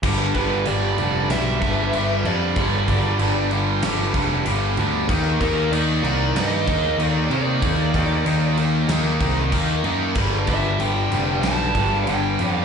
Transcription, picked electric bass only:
0.03 0.32 G1 medium
0.34 0.63 G1 medium
0.67 0.96 G1 medium
0.98 1.27 F1 medium
1.30 1.58 B1 medium
1.62 1.90 G1 medium
1.93 2.22 G1 medium
2.24 2.53 F2 medium
2.56 2.85 G1 medium
2.88 3.16 G1 medium
3.19 3.78 G1 medium
3.83 4.12 G1 loud
4.14 4.43 F1 medium
4.46 4.75 G1 medium
4.77 5.06 D2 medium
5.09 5.38 D#2 medium
5.40 5.69 D#2 loud
5.71 6.01 D#2 loud
6.03 6.32 C2 medium
6.34 6.64 G2 loud
6.67 6.96 D#2 medium
6.98 7.27 D#2 loud
7.30 7.59 C3 medium
7.62 7.91 D#2 medium
7.94 8.23 D#2 medium
8.25 8.85 D#2 medium
8.88 9.18 D#2 medium
9.20 9.49 C2 medium
9.52 9.81 D#2 loud
9.84 10.13 F#2 medium
10.15 10.45 G1 medium
10.47 10.76 G1 medium
10.79 11.08 G1 medium
11.11 11.40 F1 medium
11.42 11.72 B1 medium
11.75 12.04 G1 medium
12.07 12.36 G1 loud
12.39 12.64 F2 medium

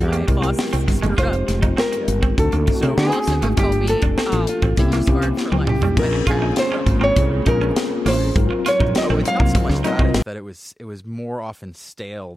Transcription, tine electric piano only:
0.00 0.28 G#3 medium
0.00 0.28 C4 medium
0.00 0.28 E4 medium
0.00 0.29 A#4 medium
0.00 1.19 G5 medium
0.28 1.07 G#3 medium
0.28 1.07 C4 medium
0.28 1.07 E4 medium
0.28 1.07 G4 medium
0.28 1.07 A#4 medium
1.17 2.23 G#3 medium
1.17 2.23 C4 medium
1.17 2.23 D#4 medium
1.17 2.23 F4 medium
1.17 2.24 G4 medium
2.38 2.64 A3 medium
2.38 2.64 C4 medium
2.38 2.64 D4 medium
2.38 2.65 D#4 medium
2.38 2.65 F#4 medium
2.67 3.46 A3 medium
2.67 3.46 C4 medium
2.67 3.47 D4 medium
2.67 3.47 D#4 medium
2.67 2.75 E4 medium
2.75 3.50 F#4 medium
3.57 4.62 A3 medium
3.57 4.63 A#3 medium
3.57 4.63 D4 medium
3.57 4.63 F4 medium
3.57 4.63 G4 medium
4.77 5.03 A#3 medium
4.77 5.03 C4 medium
4.77 5.04 C#4 medium
4.77 5.04 E4 medium
4.77 5.04 G4 medium
5.07 5.86 A#3 medium
5.07 5.86 C4 medium
5.07 5.86 C#4 medium
5.07 5.86 E4 medium
5.07 5.86 G4 medium
5.97 6.36 A#3 medium
5.97 6.36 C4 medium
5.97 6.36 C#4 medium
5.97 6.37 F4 medium
5.97 6.37 G#4 medium
6.42 7.33 G#3 medium
6.42 7.33 A#3 medium
6.42 7.34 C#4 medium
6.42 7.34 F4 medium
6.42 7.34 G#4 medium
7.46 8.24 A#3 medium
7.46 8.25 C4 medium
7.46 8.25 C#4 medium
7.46 8.25 F4 medium
7.46 8.25 G#4 medium
8.35 8.74 F#3 medium
8.35 8.74 C4 medium
8.35 8.75 D#4 medium
8.35 8.75 F4 medium
8.35 8.75 A#4 medium
8.79 9.71 F#3 medium
8.79 9.71 C4 medium
8.79 9.71 D#4 medium
8.79 9.71 F4 medium
8.79 9.71 A#4 medium
9.84 10.22 F#3 medium
9.84 10.22 C4 medium
9.84 10.22 D#4 medium
9.84 10.22 F4 medium
9.84 10.22 A#4 medium

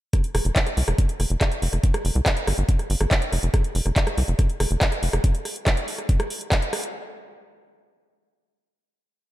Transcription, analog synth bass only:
0.35 0.40 F1 medium
0.45 0.51 F1 medium
0.77 0.83 C2 loud
0.88 0.94 F1 medium
1.20 1.26 F1 medium
1.30 1.36 F1 medium
1.62 1.68 F1 loud
1.73 1.79 F1 medium
2.05 2.11 F1 medium
2.15 2.21 C2 medium
2.47 2.53 G1 medium
2.58 2.64 G1 medium
2.90 2.96 G1 medium
3.01 3.06 G1 medium
3.32 3.38 F1 medium
3.43 3.49 F1 medium
3.75 3.81 F1 medium
3.86 3.92 F1 medium
4.18 4.23 C2 loud
4.28 4.34 F1 medium
4.60 4.66 F1 medium
4.71 4.77 F1 medium
5.03 5.09 F1 medium
5.13 5.19 F1 medium

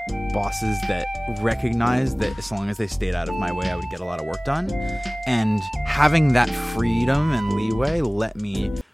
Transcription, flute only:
0.11 2.18 G5 loud
3.29 3.94 A5 loud
4.00 4.65 E5 medium
4.71 5.43 F5 medium
5.41 5.77 A5 loud
5.76 6.45 F5 loud
6.48 6.79 G5 medium
6.83 7.20 A5 medium
7.18 7.87 B5 loud

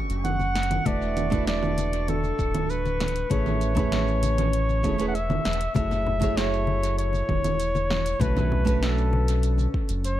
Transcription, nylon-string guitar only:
0.00 0.81 A3 medium
0.00 0.82 C#4 medium
0.00 0.82 D4 medium
0.00 0.83 F#4 medium
0.00 0.84 B4 loud
0.85 1.28 A3 medium
0.85 1.28 D4 medium
0.85 1.28 E4 medium
0.85 1.29 F#4 medium
0.85 1.29 B4 medium
1.30 3.26 A3 medium
1.30 3.27 D4 medium
1.30 3.27 E4 medium
1.30 3.28 F#4 medium
1.34 3.28 B4 loud
3.30 3.73 A3 medium
3.30 3.73 C#4 medium
3.30 3.73 E4 medium
3.30 3.73 G#4 medium
3.30 3.74 B4 medium
3.75 4.80 A3 medium
3.75 4.80 C#4 medium
3.75 4.81 E4 medium
3.75 4.81 G#4 medium
3.79 4.82 B4 loud
4.83 4.95 A3 medium
4.83 4.95 C#4 medium
4.83 4.96 E4 medium
4.83 4.96 G#4 medium
4.83 4.96 C#5 medium
4.98 5.13 A3 medium
4.98 5.13 C#4 medium
4.98 5.14 E4 medium
4.98 5.14 G#4 medium
4.98 5.14 B4 loud
5.74 6.17 A3 medium
5.74 6.18 E4 medium
5.74 6.18 F#4 medium
5.74 6.18 G#4 medium
5.74 6.19 C#5 medium
6.20 8.16 A3 medium
6.20 8.16 E4 medium
6.20 8.17 F#4 medium
6.20 8.17 G#4 medium
6.24 8.18 C#5 loud
8.20 8.63 A3 medium
8.20 8.63 C#4 medium
8.20 8.63 D4 medium
8.20 8.63 F#4 medium
8.20 8.64 B4 medium
8.65 10.19 A3 medium
8.65 10.19 C#4 medium
8.65 10.19 D4 medium
8.65 10.19 F#4 medium
8.69 10.19 B4 loud

